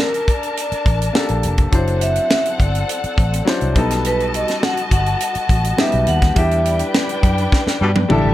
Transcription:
Already playing: D4 G4 A4 A#4 A5
0.00 A#4
0.14 closed hi-hat
0.28 D5, kick, closed hi-hat
0.43 closed hi-hat
0.57 D5, closed hi-hat
0.72 muted fingered electric bass stroke, closed hi-hat
0.86 A1, kick, closed hi-hat
1.02 closed hi-hat
1.13 A#3 D4 G4 A4, snare
1.29 A#1, closed hi-hat
1.43 F1, closed hi-hat
1.58 kick, closed hi-hat
1.71 F#1 F#3 C4 D4 E4 A4 C5 F#5, kick, closed hi-hat
1.87 closed hi-hat
2.01 E5, closed hi-hat
2.15 closed hi-hat
2.30 E5, snare
2.45 closed hi-hat
2.58 G1 D5, kick, closed hi-hat
2.75 closed hi-hat
2.89 closed hi-hat
3.04 muted fingered electric bass stroke, closed hi-hat
3.18 A1, kick, closed hi-hat
3.33 closed hi-hat
3.45 F#3 D4 E4 C5, snare
3.61 C2, closed hi-hat
3.74 B1 G3 B3 D#4 F#4 A4 D#5 A5, kick, closed hi-hat
3.90 snare, closed hi-hat
4.05 B4, closed hi-hat
4.20 closed hi-hat
4.34 D#5, closed hi-hat
4.48 snare, closed hi-hat
4.63 F#5, snare
4.77 closed hi-hat
4.91 G1 F#5, kick, closed hi-hat
5.06 closed hi-hat
5.20 closed hi-hat
5.35 muted fingered electric bass stroke, closed hi-hat
5.49 A1, kick, closed hi-hat
5.64 closed hi-hat
5.77 G3 B3 D#4 G4 E5, snare
5.92 B1, closed hi-hat
6.07 D#2 F#5, closed hi-hat
6.22 kick, snare, closed hi-hat
6.35 E2 G3 D4 E4 G4 B4 E5 G5, kick, closed hi-hat
6.51 closed hi-hat
6.61 E5
6.65 D5, closed hi-hat
6.79 closed hi-hat
6.94 snare
7.09 closed hi-hat
7.23 F#2, kick, closed hi-hat
7.38 closed hi-hat
7.52 kick, snare
7.67 muted fingered electric bass stroke, snare
7.81 G2 B2 G3 D4
7.96 high tom
8.08 A1 G3 A3 D4 E4 G4 A4 E5, mid tom
8.25 A1

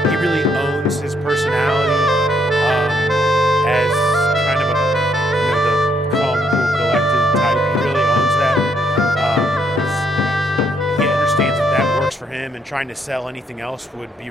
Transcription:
Already playing: G2 D3 A4 B4 D5 E5
0.05 G4, frame drum
0.45 frame drum
0.66 frame drum
0.85 frame drum
1.26 G2 D3 A4
1.47 B4
1.67 E5
1.88 D5
2.08 C5
2.29 B4
2.48 A4
2.70 G4
2.89 A4
3.10 C5
3.49 C5
3.68 B4
3.89 D5
3.93 D5
4.14 F5
4.30 E5
4.35 E5
4.52 D5
4.66 D5
4.72 C5
4.93 B4
5.13 A4
5.33 B4
5.53 D5
6.13 G2 D3 E5, frame drum
6.33 F5, frame drum
6.41 E5
6.47 F5
6.53 frame drum
6.73 E5
6.93 D5, frame drum
7.33 C5, frame drum
7.53 B4, frame drum
7.75 B4, frame drum
7.81 C5
7.86 B4
7.95 D5
8.16 frame drum
8.55 B4, frame drum
8.73 D5, frame drum
8.95 F5, frame drum
9.15 E5
9.37 D5, frame drum
9.57 B4
9.68 B4
9.75 G4, frame drum
10.18 frame drum
10.58 frame drum
10.77 B4
10.98 G2 D3 D5, frame drum
11.36 E5, frame drum
11.58 D5
11.78 C5, frame drum
11.98 C5

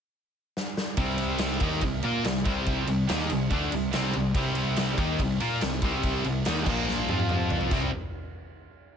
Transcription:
0.57 snare
0.77 snare
0.97 C2 C3 G3 C4, kick, ride
1.18 ride
1.38 snare, ride
1.60 D#2 D#3 A#3 D#4, kick, ride
1.81 C2 C3 G3, kick, ride
2.03 A#2 A#3 F4 A#4, ride
2.24 C2 C3 G3, snare, ride
2.45 C2 C3 G3 C4, kick, ride
2.66 kick, ride
2.87 C2 C3 G3, ride
3.09 D#2 D#3 A#3 D#4, snare, ride
3.30 C2 C3 G3, ride
3.50 D2 D3 A3 D4, kick, ride
3.72 C2 C3 G3, ride
3.93 C2 C3 G3 C4, snare, ride
4.13 C2 C3 G3, ride
4.35 C2 C3 G3 C4, kick, ride
4.55 ride
4.76 snare, ride
4.98 D#2 D#3 A#3 D#4, kick, ride
5.19 C2 C3 G3, kick, ride
5.40 A#2 A#3 F4 A#4, ride
5.61 C2 C3 G3, snare, ride
5.82 C2 C3 G3 C4, kick, ride
6.03 kick, ride
6.24 C2 C3 G3, ride
6.45 D#2 D#3 A#3 D#4, snare, ride
6.66 A#1 A#2 F3 A#3, kick, crash
6.88 snare
7.09 F2 F3 C4 F4, high tom
7.19 high tom
7.29 mid tom
7.50 floor tom
7.61 floor tom
7.71 C2 C3 G3 C4 E4, kick, crash

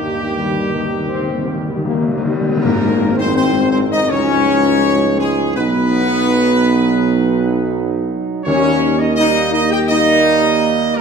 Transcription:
Already playing: D#2 G2 A#3 D#4 G4
0.07 D#3
0.14 D#3
0.23 D#3
0.30 D#3
0.36 D#3 G3
0.45 D#3
0.52 D#3
0.60 D#3
0.68 D#3
0.72 D#3
0.83 D#3
0.91 D#3
0.99 D#3
1.07 D#3 C4
1.14 D#3
1.22 D#3
1.30 D#3
1.38 D#3
1.46 D#3 A#3
1.54 D#3
1.61 D#3
1.66 D#3 G3
1.77 D#3
1.85 D#3 A#3
1.93 D#3
2.02 D#3
2.09 D#3
2.18 D#3
2.24 D#3 G3
2.33 D#3
2.41 D#3
2.49 D#3
2.57 D#3
2.62 G#1 G#2 D#3 A#3 C4 A#4, tam-tam
3.17 C4 C5
3.35 D#3 C4 C5
3.71 C4 C5
3.91 D#4 D#5
4.09 C#2 F3 C#4 D#4 C#5
5.19 G#3 G#4
5.55 B1 F#3 B3 D#4 B4
8.44 D#2 D#3 G3 A#3 C#4 C#5
8.99 D#4 D#5
9.16 G3 A#3 D#4 D#5
9.53 D#4 D#5
9.71 G4 G5
9.88 G3 A#3 D#4 D#5
10.96 A#4

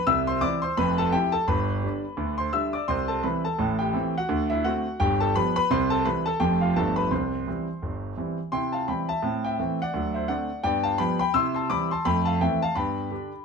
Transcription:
0.07 C2 C3 E5 E6
0.27 C5 C6
0.41 E3 C4 E4 D5 D6
0.62 C5 C6
0.77 F1 F2 B4 B5
0.98 A4 A5
1.12 F3 C4 E4 G4 G5
1.32 A4 A5
1.48 G1 G2 B4 B5
1.84 D3 G3 D4
2.17 D2 D3
2.38 C5 C6
2.53 D3 G3 D4 E5 E6
2.73 D5 D6
2.88 C2 C3 C5 C6
3.08 A4 A5
3.23 E3 G3 C4 B4 B5
3.45 A4 A5
3.59 A1 A2
3.79 G4 G5
3.94 E3 A3 C4
4.18 F#4 F#5
4.29 D2 D3
4.50 E4 E5
4.64 D3 A3 C4 F#4 F#5
5.00 G1 G2 G4 G5
5.20 A4 A5
5.35 F3 G3 B3 B4 B5
5.56 B4 B5
5.70 C2 C3 C5 C6
5.90 A4 A5
6.05 E3 G3 C4 B4 B5
6.26 A4 A5
6.40 F1 F2 F3 A3 C4 G4 G5
6.61 F4 F5
6.76 G1 G2 F3 A3 B3 A4 A5
6.96 B4 B5
7.11 C2 C3 C5 C6
7.47 E3 G3 C4
7.82 G1 G2
8.17 E3 G3 C4
8.52 C3 E4 G5 C6
8.72 F5 A5
8.88 E3 G3 C4 G5 B5
9.09 E5 A5
9.23 A2 C4
9.44 E5 G5
9.59 E3 A3 C4
9.82 D5 F#5
9.94 D2 F#3
10.14 C5 E5
10.28 D3 A3 C4 D5 F#5
10.64 G2 B3 D5 G5
10.83 F5 A5
10.98 F3 G3 B3 G5 B5
11.19 G5 B5
11.34 C3 E4 C6 E6
11.54 A5 C6
11.70 E3 G3 C4 B5 D6
11.91 A5 C6
12.05 F2 A3 G5 B5
12.25 F5 A5
12.41 E3 A3 C4 E5 G5
12.62 F5 A5
12.75 G2 B3 G5 B5
13.11 D3 D4 G4

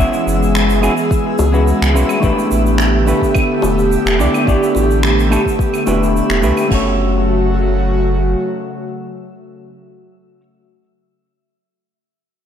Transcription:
Already playing: E3 G#3 B3 C#4 E5 E6
0.00 E4 F#4 G#4 E5, shaker
0.14 shaker
0.26 F#1, shaker
0.43 shaker
0.55 finger snap, shaker
0.70 shaker
0.81 G#3 C#4 E4 F#4 G#4, claves, shaker
0.97 shaker
1.11 kick, shaker
1.39 C#2, high bongo, shaker
1.52 G#3 C#4 E4 F#4 B4, shaker
1.67 shaker
1.81 C#2, finger snap, shaker
1.94 B1 G#3 C#4 E4 F#4 B4, shaker
2.09 claves, shaker
2.20 A1 D3 A3 B3 D4 E4 G4, kick, shaker
2.24 B4
2.39 shaker
2.51 A1, shaker
2.66 shaker
2.78 finger snap, shaker
3.05 A3 D4 E4 G4 B4, shaker
3.22 kick, shaker
3.35 kick, claves, shaker
3.62 E1, high bongo, shaker
3.79 shaker
3.92 shaker
4.05 E1, finger snap, shaker
4.18 D2 A3 D4 E4 G4 D5, shaker
4.34 claves, shaker
4.44 A1 A3 D4 E4 G4, kick, shaker
4.49 D5
4.63 shaker
4.75 A1, high bongo, shaker
4.91 shaker
5.03 finger snap, shaker
5.19 shaker
5.30 A3 D4 E4 G4 A4, claves, shaker
5.46 kick, shaker
5.59 kick, shaker
5.74 claves, shaker
5.86 E1 A3 D4 E4 G4 B4, high bongo, shaker
6.03 shaker
6.16 shaker
6.29 E1, finger snap, shaker
6.42 D2 A3 D4 E4 G4 B4, shaker
6.57 claves, shaker
6.68 F#1 C#3 F#3 A3 C#4 F#4, kick, crash
6.73 A4 C#5

